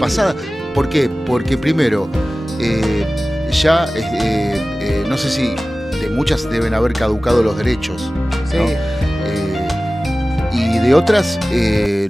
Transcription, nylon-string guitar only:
0, 0, Header, 1, 2, 480
1, 0, Start_track
1, 0, Tempo, 686499
1, 1499, Time_signature, 4, 2, 24, 8
1, 8291, End_track
2, 0, Start_track
2, 0, Title_t, "Nylon-string guitar"
2, 0, Program_c, 0, 24
2, 0, Note_on_c, 0, 51, 66
2, 0, Note_on_c, 0, 57, 47
2, 0, Note_on_c, 0, 60, 50
2, 54, Note_on_c, 0, 41, 58
2, 172, Note_off_c, 0, 60, 0
2, 175, Note_on_c, 0, 60, 52
2, 290, Note_off_c, 0, 51, 0
2, 293, Note_on_c, 0, 51, 53
2, 416, Note_on_c, 0, 65, 51
2, 523, Note_off_c, 0, 41, 0
2, 531, Note_on_c, 0, 41, 69
2, 653, Note_off_c, 0, 60, 0
2, 655, Note_on_c, 0, 60, 51
2, 771, Note_off_c, 0, 51, 0
2, 774, Note_on_c, 0, 51, 58
2, 883, Note_off_c, 0, 57, 0
2, 892, Note_on_c, 0, 57, 53
2, 1008, Note_off_c, 0, 41, 0
2, 1016, Note_on_c, 0, 41, 66
2, 1138, Note_off_c, 0, 60, 0
2, 1141, Note_on_c, 0, 60, 52
2, 1252, Note_off_c, 0, 51, 0
2, 1255, Note_on_c, 0, 51, 60
2, 1373, Note_off_c, 0, 65, 0
2, 1381, Note_on_c, 0, 65, 55
2, 1500, Note_off_c, 0, 51, 0
2, 1503, Note_on_c, 0, 51, 86
2, 1544, Note_off_c, 0, 57, 0
2, 1546, Note_off_c, 0, 41, 0
2, 1548, Note_off_c, 0, 65, 0
2, 1739, Note_off_c, 0, 60, 0
2, 1742, Note_on_c, 0, 60, 60
2, 1981, Note_on_c, 0, 58, 54
2, 2215, Note_off_c, 0, 58, 0
2, 2218, Note_on_c, 0, 58, 50
2, 2460, Note_off_c, 0, 51, 0
2, 2462, Note_on_c, 0, 51, 79
2, 2939, Note_off_c, 0, 58, 0
2, 2942, Note_on_c, 0, 58, 64
2, 3185, Note_off_c, 0, 60, 0
2, 3187, Note_on_c, 0, 60, 58
2, 3423, Note_off_c, 0, 51, 0
2, 3425, Note_on_c, 0, 51, 81
2, 3663, Note_off_c, 0, 60, 0
2, 3665, Note_on_c, 0, 60, 64
2, 3686, Note_off_c, 0, 58, 0
2, 3903, Note_on_c, 0, 58, 67
2, 4138, Note_off_c, 0, 58, 0
2, 4140, Note_on_c, 0, 58, 62
2, 4380, Note_off_c, 0, 51, 0
2, 4383, Note_on_c, 0, 51, 72
2, 4858, Note_off_c, 0, 58, 0
2, 4861, Note_on_c, 0, 58, 65
2, 5100, Note_off_c, 0, 51, 0
2, 5103, Note_on_c, 0, 51, 78
2, 5339, Note_off_c, 0, 51, 0
2, 5347, Note_on_c, 0, 51, 80
2, 5582, Note_off_c, 0, 60, 0
2, 5585, Note_on_c, 0, 60, 67
2, 5606, Note_off_c, 0, 58, 0
2, 5825, Note_on_c, 0, 58, 58
2, 6054, Note_off_c, 0, 58, 0
2, 6063, Note_on_c, 0, 58, 58
2, 6295, Note_off_c, 0, 51, 0
2, 6304, Note_on_c, 0, 51, 88
2, 6774, Note_off_c, 0, 58, 0
2, 6782, Note_on_c, 0, 58, 67
2, 7020, Note_off_c, 0, 60, 0
2, 7023, Note_on_c, 0, 60, 57
2, 7265, Note_on_c, 0, 41, 75
2, 7309, Note_off_c, 0, 51, 0
2, 7309, Note_off_c, 0, 58, 0
2, 7504, Note_off_c, 0, 60, 0
2, 7507, Note_on_c, 0, 60, 66
2, 7745, Note_on_c, 0, 53, 66
2, 8207, Note_off_c, 0, 41, 0
2, 8216, Note_on_c, 0, 41, 85
2, 8291, Note_off_c, 0, 41, 0
2, 8291, Note_off_c, 0, 53, 0
2, 8291, Note_off_c, 0, 60, 0
2, 8291, End_track
0, 0, End_of_file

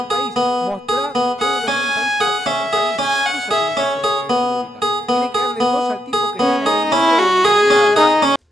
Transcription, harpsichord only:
0, 0, Header, 1, 2, 480
1, 0, Start_track
1, 0, Key_signature, 4, "minor"
1, 0, Tempo, 524476
1, 329, Time_signature, 5, 3, 24, 8
1, 7648, End_track
2, 0, Start_track
2, 0, Title_t, "Harpsichord"
2, 0, Program_c, 0, 6
2, 95, Note_on_c, 0, 68, 52
2, 227, Note_off_c, 0, 68, 0
2, 331, Note_on_c, 0, 59, 65
2, 597, Note_off_c, 0, 59, 0
2, 812, Note_on_c, 0, 68, 54
2, 945, Note_off_c, 0, 68, 0
2, 1054, Note_on_c, 0, 59, 55
2, 1188, Note_off_c, 0, 59, 0
2, 1293, Note_on_c, 0, 68, 49
2, 1428, Note_off_c, 0, 68, 0
2, 1538, Note_on_c, 0, 61, 59
2, 1805, Note_off_c, 0, 61, 0
2, 2017, Note_on_c, 0, 68, 55
2, 2151, Note_off_c, 0, 68, 0
2, 2253, Note_on_c, 0, 61, 57
2, 2387, Note_off_c, 0, 61, 0
2, 2497, Note_on_c, 0, 68, 51
2, 2629, Note_off_c, 0, 68, 0
2, 2734, Note_on_c, 0, 61, 65
2, 3001, Note_off_c, 0, 61, 0
2, 3210, Note_on_c, 0, 68, 59
2, 3345, Note_off_c, 0, 68, 0
2, 3450, Note_on_c, 0, 61, 60
2, 3585, Note_off_c, 0, 61, 0
2, 3695, Note_on_c, 0, 68, 54
2, 3828, Note_off_c, 0, 68, 0
2, 3931, Note_on_c, 0, 59, 63
2, 4198, Note_off_c, 0, 59, 0
2, 4411, Note_on_c, 0, 68, 60
2, 4544, Note_off_c, 0, 68, 0
2, 4655, Note_on_c, 0, 59, 59
2, 4787, Note_off_c, 0, 59, 0
2, 4892, Note_on_c, 0, 68, 51
2, 5025, Note_off_c, 0, 68, 0
2, 5128, Note_on_c, 0, 59, 66
2, 5396, Note_off_c, 0, 59, 0
2, 5611, Note_on_c, 0, 68, 57
2, 5746, Note_off_c, 0, 68, 0
2, 5852, Note_on_c, 0, 59, 57
2, 5986, Note_off_c, 0, 59, 0
2, 6096, Note_on_c, 0, 68, 51
2, 6229, Note_off_c, 0, 68, 0
2, 6334, Note_on_c, 0, 61, 78
2, 6602, Note_off_c, 0, 61, 0
2, 6815, Note_on_c, 0, 68, 73
2, 6948, Note_off_c, 0, 68, 0
2, 7050, Note_on_c, 0, 61, 74
2, 7184, Note_off_c, 0, 61, 0
2, 7288, Note_on_c, 0, 68, 65
2, 7421, Note_off_c, 0, 68, 0
2, 7527, Note_on_c, 0, 61, 80
2, 7648, Note_off_c, 0, 61, 0
2, 7648, End_track
0, 0, End_of_file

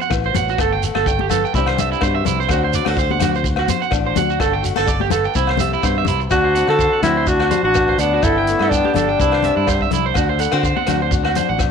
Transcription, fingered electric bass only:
0, 0, Header, 1, 2, 480
1, 0, Start_track
1, 0, Tempo, 478851
1, 581, Time_signature, 4, 2, 24, 8
1, 11737, End_track
2, 0, Start_track
2, 0, Title_t, "Fingered electric bass"
2, 0, Program_c, 0, 33
2, 112, Note_on_c, 0, 33, 93
2, 306, Note_off_c, 0, 33, 0
2, 349, Note_on_c, 0, 33, 75
2, 544, Note_off_c, 0, 33, 0
2, 586, Note_on_c, 0, 31, 84
2, 891, Note_off_c, 0, 31, 0
2, 953, Note_on_c, 0, 31, 72
2, 1440, Note_off_c, 0, 31, 0
2, 1546, Note_on_c, 0, 36, 93
2, 1940, Note_off_c, 0, 36, 0
2, 2024, Note_on_c, 0, 43, 96
2, 2221, Note_off_c, 0, 43, 0
2, 2265, Note_on_c, 0, 36, 78
2, 2461, Note_off_c, 0, 36, 0
2, 2494, Note_on_c, 0, 38, 92
2, 2803, Note_off_c, 0, 38, 0
2, 2880, Note_on_c, 0, 38, 74
2, 3669, Note_off_c, 0, 38, 0
2, 3924, Note_on_c, 0, 33, 96
2, 4127, Note_off_c, 0, 33, 0
2, 4180, Note_on_c, 0, 38, 77
2, 4376, Note_off_c, 0, 38, 0
2, 4410, Note_on_c, 0, 31, 84
2, 4718, Note_off_c, 0, 31, 0
2, 4795, Note_on_c, 0, 31, 73
2, 5277, Note_off_c, 0, 31, 0
2, 5368, Note_on_c, 0, 36, 85
2, 5766, Note_off_c, 0, 36, 0
2, 5851, Note_on_c, 0, 43, 94
2, 6049, Note_off_c, 0, 43, 0
2, 6082, Note_on_c, 0, 36, 77
2, 6284, Note_off_c, 0, 36, 0
2, 6329, Note_on_c, 0, 38, 84
2, 6637, Note_off_c, 0, 38, 0
2, 6694, Note_on_c, 0, 50, 68
2, 6896, Note_off_c, 0, 50, 0
2, 7041, Note_on_c, 0, 38, 93
2, 7551, Note_off_c, 0, 38, 0
2, 7646, Note_on_c, 0, 33, 76
2, 7941, Note_off_c, 0, 33, 0
2, 7999, Note_on_c, 0, 38, 86
2, 8202, Note_off_c, 0, 38, 0
2, 8244, Note_on_c, 0, 31, 84
2, 8555, Note_off_c, 0, 31, 0
2, 8619, Note_on_c, 0, 43, 70
2, 8819, Note_off_c, 0, 43, 0
2, 8962, Note_on_c, 0, 31, 90
2, 9165, Note_off_c, 0, 31, 0
2, 9217, Note_on_c, 0, 36, 83
2, 9523, Note_off_c, 0, 36, 0
2, 9588, Note_on_c, 0, 43, 81
2, 9876, Note_off_c, 0, 43, 0
2, 9939, Note_on_c, 0, 36, 82
2, 10136, Note_off_c, 0, 36, 0
2, 10180, Note_on_c, 0, 38, 82
2, 10486, Note_off_c, 0, 38, 0
2, 10552, Note_on_c, 0, 50, 75
2, 10749, Note_off_c, 0, 50, 0
2, 10906, Note_on_c, 0, 38, 89
2, 11410, Note_off_c, 0, 38, 0
2, 11520, Note_on_c, 0, 33, 77
2, 11737, Note_off_c, 0, 33, 0
2, 11737, End_track
0, 0, End_of_file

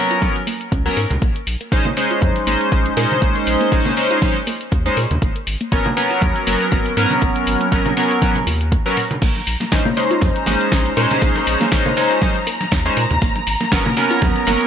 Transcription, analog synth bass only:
0, 0, Header, 1, 2, 480
1, 0, Start_track
1, 0, Key_signature, -5, "minor"
1, 0, Tempo, 500000
1, 1171, Time_signature, 4, 2, 24, 8
1, 14075, End_track
2, 0, Start_track
2, 0, Title_t, "Analog synth bass"
2, 0, Program_c, 0, 38
2, 690, Note_on_c, 0, 37, 97
2, 860, Note_off_c, 0, 37, 0
2, 931, Note_on_c, 0, 44, 80
2, 1020, Note_off_c, 0, 44, 0
2, 1063, Note_on_c, 0, 37, 80
2, 1135, Note_off_c, 0, 37, 0
2, 1170, Note_on_c, 0, 34, 97
2, 1260, Note_off_c, 0, 34, 0
2, 1410, Note_on_c, 0, 34, 79
2, 1500, Note_off_c, 0, 34, 0
2, 1650, Note_on_c, 0, 34, 77
2, 1739, Note_off_c, 0, 34, 0
2, 2130, Note_on_c, 0, 41, 94
2, 2220, Note_off_c, 0, 41, 0
2, 2370, Note_on_c, 0, 32, 82
2, 2460, Note_off_c, 0, 32, 0
2, 2610, Note_on_c, 0, 34, 78
2, 2780, Note_off_c, 0, 34, 0
2, 2850, Note_on_c, 0, 46, 101
2, 2940, Note_off_c, 0, 46, 0
2, 3091, Note_on_c, 0, 34, 100
2, 3180, Note_off_c, 0, 34, 0
2, 3331, Note_on_c, 0, 34, 81
2, 3420, Note_off_c, 0, 34, 0
2, 3571, Note_on_c, 0, 34, 76
2, 3660, Note_off_c, 0, 34, 0
2, 4531, Note_on_c, 0, 39, 99
2, 4700, Note_off_c, 0, 39, 0
2, 4771, Note_on_c, 0, 46, 76
2, 4860, Note_off_c, 0, 46, 0
2, 4905, Note_on_c, 0, 39, 83
2, 4976, Note_off_c, 0, 39, 0
2, 5011, Note_on_c, 0, 32, 98
2, 5100, Note_off_c, 0, 32, 0
2, 5252, Note_on_c, 0, 32, 79
2, 5340, Note_off_c, 0, 32, 0
2, 5491, Note_on_c, 0, 32, 80
2, 5580, Note_off_c, 0, 32, 0
2, 5971, Note_on_c, 0, 39, 99
2, 6060, Note_off_c, 0, 39, 0
2, 6211, Note_on_c, 0, 30, 86
2, 6300, Note_off_c, 0, 30, 0
2, 6450, Note_on_c, 0, 32, 77
2, 6620, Note_off_c, 0, 32, 0
2, 6691, Note_on_c, 0, 44, 99
2, 6780, Note_off_c, 0, 44, 0
2, 6931, Note_on_c, 0, 32, 100
2, 7020, Note_off_c, 0, 32, 0
2, 7170, Note_on_c, 0, 32, 81
2, 7260, Note_off_c, 0, 32, 0
2, 7410, Note_on_c, 0, 32, 79
2, 7499, Note_off_c, 0, 32, 0
2, 8130, Note_on_c, 0, 39, 90
2, 8433, Note_off_c, 0, 39, 0
2, 8850, Note_on_c, 0, 34, 97
2, 8940, Note_off_c, 0, 34, 0
2, 9091, Note_on_c, 0, 34, 80
2, 9180, Note_off_c, 0, 34, 0
2, 9330, Note_on_c, 0, 34, 73
2, 9420, Note_off_c, 0, 34, 0
2, 9810, Note_on_c, 0, 41, 90
2, 9899, Note_off_c, 0, 41, 0
2, 10052, Note_on_c, 0, 32, 88
2, 10140, Note_off_c, 0, 32, 0
2, 10290, Note_on_c, 0, 34, 80
2, 10460, Note_off_c, 0, 34, 0
2, 10532, Note_on_c, 0, 46, 99
2, 10620, Note_off_c, 0, 46, 0
2, 10770, Note_on_c, 0, 34, 103
2, 10859, Note_off_c, 0, 34, 0
2, 11010, Note_on_c, 0, 34, 78
2, 11100, Note_off_c, 0, 34, 0
2, 11249, Note_on_c, 0, 34, 83
2, 11339, Note_off_c, 0, 34, 0
2, 12210, Note_on_c, 0, 39, 97
2, 12380, Note_off_c, 0, 39, 0
2, 12450, Note_on_c, 0, 46, 81
2, 12539, Note_off_c, 0, 46, 0
2, 12583, Note_on_c, 0, 39, 89
2, 12655, Note_off_c, 0, 39, 0
2, 12690, Note_on_c, 0, 32, 98
2, 12779, Note_off_c, 0, 32, 0
2, 12930, Note_on_c, 0, 32, 78
2, 13019, Note_off_c, 0, 32, 0
2, 13170, Note_on_c, 0, 32, 74
2, 13259, Note_off_c, 0, 32, 0
2, 13650, Note_on_c, 0, 39, 91
2, 13740, Note_off_c, 0, 39, 0
2, 13889, Note_on_c, 0, 30, 87
2, 13979, Note_off_c, 0, 30, 0
2, 14075, End_track
0, 0, End_of_file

